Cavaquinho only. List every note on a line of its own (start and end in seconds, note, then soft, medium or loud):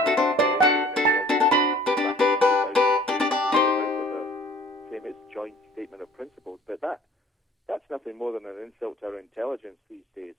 0.06 0.12 D4 medium
0.06 0.13 F#4 soft
0.06 0.13 A4 medium
0.17 0.31 D4 medium
0.17 0.31 F#4 medium
0.17 0.31 C5 medium
0.39 0.53 D4 medium
0.39 0.53 F#4 soft
0.39 0.53 C5 medium
0.62 0.82 D4 medium
0.62 0.82 F#4 soft
0.62 0.82 A4 medium
0.96 1.16 D4 medium
0.96 1.16 F#4 medium
0.96 1.16 A4 medium
1.29 1.36 D4 medium
1.29 1.36 F#4 medium
1.29 1.36 A4 medium
1.40 1.47 D4 medium
1.40 1.47 F#4 medium
1.40 1.47 A4 medium
1.51 1.72 D4 medium
1.51 1.72 F#4 medium
1.51 1.72 C5 medium
1.86 1.92 D4 medium
1.86 1.93 G4 medium
1.86 1.92 B4 medium
1.97 2.11 D4 medium
1.97 2.10 G4 soft
1.97 2.11 D5 medium
2.19 2.33 D4 medium
2.19 2.33 G4 medium
2.19 2.33 B4 medium
2.41 2.62 D4 medium
2.41 2.62 G4 medium
2.41 2.62 B4 medium
2.75 2.95 D4 medium
2.75 2.95 G4 medium
2.75 2.96 B4 medium
3.08 3.15 D4 medium
3.08 3.16 G4 medium
3.08 3.16 D5 medium
3.20 3.27 D4 medium
3.20 3.27 G4 medium
3.20 3.27 D5 medium
3.31 3.52 D4 medium
3.31 3.52 G4 medium
3.31 3.52 D5 medium
3.52 6.48 D#4 medium
3.52 6.50 G4 medium
3.52 6.52 C5 medium